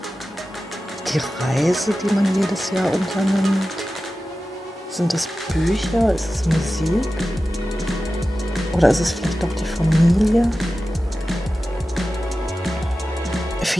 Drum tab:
CC |------------------------------------------------|------------------------------------------------|------------------------------------------------|------------------------------------------------|
HH |x-----x-----x-----x-----x-----x-----x-----x--x--|x-----x-----x-----x-----x-----x-----x-----x--x--|x-----x-----x-----x-----x-----x-----x-----x--x--|------------------------------------------------|
SH |x-----x-----x-----------x--------x--x-----------|x-----x-----x-----------x--------x--x-----------|x-----x-----x-----------x--------x--x-----------|------------------------------------------------|
SD |o-----o-----o-----o-----o-----o-----o-----o-----|o-----o-----o-----o-----o-----o-----o-----o-----|o--o--o--o--o--o--o--o--o--o--o--o--o--o--o--o--|------------------------------------o---o---o---|
BD |------------------------------------------------|------------------------------------------------|------------------------------------------------|------------------------------------------------|

CC |x-----------------------------------------------|------------------------------------------------|------------------------------------------------|------------------------------------------------|
HH |x-----x--x--x-----x--x--x-----x-----x-----x--x--|x-----x--x--x-----x--x--x-----x-----x-----x--x--|x-----x--x--x-----x--x--x-----x-----x-----x--x--|x-----x--x--x-----x--x--x-----x-----x-----x--x--|
SH |x-----x-----x-----------x--------x--x-----------|x-----x-----x-----------x--------x--x-----------|x-----x-----x-----------x--------x--x-----------|x-----x-----x-----------x--------x--x-----------|
SD |------------o-----------------------o-----------|------------o--------------------o--o-----------|------------o-----------------------o-----------|------------o--------------------o--o-----------|
BD |o-----------------o-----------o-----------------|------------------o-----------------------------|o-----------------o-----------o-----------------|------------------o-----------o-----------------|

CC |------------------------------------------------|------------------------------------------------|
HH |x-----x--x--x-----x--x--x-----x-----x-----x--x--|x-----x--x--x-----x--x--x-----x-----x-----x--x--|
SH |x-----x-----x-----------x--------x--x-----------|x-----x-----x-----------x--------x--x-----------|
SD |------------o-----------------------o-----------|------------o--------------------o--o-----------|
BD |o-----------------o-----------o-----------------|------------------o-----------------------------|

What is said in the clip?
die Reise, die man jedes Jahr unternimmt? Sind es Bücher? Ist es Musik? Oder ist es vielleicht doch die Familie? Für